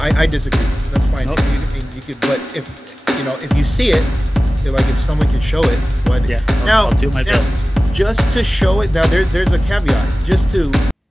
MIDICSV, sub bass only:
0, 0, Header, 1, 2, 480
1, 0, Start_track
1, 0, Tempo, 425532
1, 118, Time_signature, 4, 2, 24, 8
1, 12302, End_track
2, 0, Start_track
2, 0, Title_t, "Sub bass"
2, 0, Program_c, 0, 38
2, 4, Note_on_c, 0, 26, 82
2, 117, Note_off_c, 0, 26, 0
2, 244, Note_on_c, 0, 26, 76
2, 352, Note_off_c, 0, 26, 0
2, 359, Note_on_c, 0, 26, 97
2, 477, Note_off_c, 0, 26, 0
2, 484, Note_on_c, 0, 26, 83
2, 597, Note_off_c, 0, 26, 0
2, 723, Note_on_c, 0, 26, 79
2, 832, Note_off_c, 0, 26, 0
2, 839, Note_on_c, 0, 26, 99
2, 958, Note_off_c, 0, 26, 0
2, 964, Note_on_c, 0, 26, 81
2, 1077, Note_off_c, 0, 26, 0
2, 1205, Note_on_c, 0, 26, 76
2, 1313, Note_off_c, 0, 26, 0
2, 1320, Note_on_c, 0, 26, 102
2, 1438, Note_off_c, 0, 26, 0
2, 1445, Note_on_c, 0, 26, 83
2, 1557, Note_off_c, 0, 26, 0
2, 1684, Note_on_c, 0, 26, 77
2, 1793, Note_off_c, 0, 26, 0
2, 1800, Note_on_c, 0, 26, 97
2, 1917, Note_off_c, 0, 26, 0
2, 1924, Note_on_c, 0, 26, 81
2, 2037, Note_off_c, 0, 26, 0
2, 4081, Note_on_c, 0, 30, 76
2, 4191, Note_off_c, 0, 30, 0
2, 4198, Note_on_c, 0, 30, 99
2, 4315, Note_off_c, 0, 30, 0
2, 4322, Note_on_c, 0, 30, 82
2, 4436, Note_off_c, 0, 30, 0
2, 4562, Note_on_c, 0, 30, 77
2, 4671, Note_off_c, 0, 30, 0
2, 4677, Note_on_c, 0, 30, 98
2, 4795, Note_off_c, 0, 30, 0
2, 4802, Note_on_c, 0, 30, 78
2, 4916, Note_off_c, 0, 30, 0
2, 5042, Note_on_c, 0, 30, 77
2, 5152, Note_off_c, 0, 30, 0
2, 5159, Note_on_c, 0, 30, 98
2, 5277, Note_off_c, 0, 30, 0
2, 5284, Note_on_c, 0, 30, 82
2, 5396, Note_off_c, 0, 30, 0
2, 5524, Note_on_c, 0, 30, 78
2, 5634, Note_off_c, 0, 30, 0
2, 5640, Note_on_c, 0, 30, 98
2, 5757, Note_off_c, 0, 30, 0
2, 5764, Note_on_c, 0, 30, 79
2, 5877, Note_off_c, 0, 30, 0
2, 6004, Note_on_c, 0, 30, 79
2, 6114, Note_off_c, 0, 30, 0
2, 6120, Note_on_c, 0, 30, 98
2, 6239, Note_off_c, 0, 30, 0
2, 6245, Note_on_c, 0, 30, 83
2, 6357, Note_off_c, 0, 30, 0
2, 6484, Note_on_c, 0, 30, 80
2, 6594, Note_off_c, 0, 30, 0
2, 6600, Note_on_c, 0, 30, 101
2, 6718, Note_off_c, 0, 30, 0
2, 6725, Note_on_c, 0, 30, 80
2, 6837, Note_off_c, 0, 30, 0
2, 6964, Note_on_c, 0, 30, 76
2, 7072, Note_off_c, 0, 30, 0
2, 7079, Note_on_c, 0, 30, 101
2, 7196, Note_off_c, 0, 30, 0
2, 7203, Note_on_c, 0, 30, 83
2, 7316, Note_off_c, 0, 30, 0
2, 7444, Note_on_c, 0, 30, 78
2, 7552, Note_off_c, 0, 30, 0
2, 7559, Note_on_c, 0, 30, 98
2, 7676, Note_off_c, 0, 30, 0
2, 7683, Note_on_c, 0, 30, 83
2, 7796, Note_off_c, 0, 30, 0
2, 7923, Note_on_c, 0, 30, 77
2, 8032, Note_off_c, 0, 30, 0
2, 8039, Note_on_c, 0, 30, 100
2, 8157, Note_off_c, 0, 30, 0
2, 8164, Note_on_c, 0, 30, 83
2, 8277, Note_off_c, 0, 30, 0
2, 8403, Note_on_c, 0, 30, 79
2, 8511, Note_off_c, 0, 30, 0
2, 8518, Note_on_c, 0, 30, 100
2, 8636, Note_off_c, 0, 30, 0
2, 8643, Note_on_c, 0, 30, 83
2, 8756, Note_off_c, 0, 30, 0
2, 8881, Note_on_c, 0, 30, 77
2, 8989, Note_off_c, 0, 30, 0
2, 8996, Note_on_c, 0, 30, 100
2, 9114, Note_off_c, 0, 30, 0
2, 9121, Note_on_c, 0, 30, 85
2, 9235, Note_off_c, 0, 30, 0
2, 9362, Note_on_c, 0, 30, 81
2, 9470, Note_off_c, 0, 30, 0
2, 9477, Note_on_c, 0, 30, 97
2, 9594, Note_off_c, 0, 30, 0
2, 9601, Note_on_c, 0, 30, 81
2, 9715, Note_off_c, 0, 30, 0
2, 9842, Note_on_c, 0, 30, 77
2, 9951, Note_off_c, 0, 30, 0
2, 9958, Note_on_c, 0, 30, 100
2, 10076, Note_off_c, 0, 30, 0
2, 10083, Note_on_c, 0, 30, 82
2, 10196, Note_off_c, 0, 30, 0
2, 10323, Note_on_c, 0, 30, 79
2, 10430, Note_off_c, 0, 30, 0
2, 10437, Note_on_c, 0, 30, 102
2, 10555, Note_off_c, 0, 30, 0
2, 10562, Note_on_c, 0, 30, 79
2, 10676, Note_off_c, 0, 30, 0
2, 10802, Note_on_c, 0, 30, 75
2, 10911, Note_off_c, 0, 30, 0
2, 10918, Note_on_c, 0, 30, 101
2, 11035, Note_off_c, 0, 30, 0
2, 11041, Note_on_c, 0, 30, 82
2, 11155, Note_off_c, 0, 30, 0
2, 11282, Note_on_c, 0, 30, 80
2, 11390, Note_off_c, 0, 30, 0
2, 11397, Note_on_c, 0, 30, 96
2, 11515, Note_off_c, 0, 30, 0
2, 11522, Note_on_c, 0, 30, 80
2, 11636, Note_off_c, 0, 30, 0
2, 11761, Note_on_c, 0, 26, 76
2, 11869, Note_off_c, 0, 26, 0
2, 11876, Note_on_c, 0, 26, 97
2, 11993, Note_off_c, 0, 26, 0
2, 12000, Note_on_c, 0, 26, 83
2, 12115, Note_off_c, 0, 26, 0
2, 12241, Note_on_c, 0, 26, 80
2, 12302, Note_off_c, 0, 26, 0
2, 12302, End_track
0, 0, End_of_file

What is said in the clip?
I, I disagree. That's fine. Okay. You, I mean, you could, but if you know, if you see it, like if someone can show it, why? Yeah, I'll, Now- I'll do my now- best. just to show it now there there's a caveat just to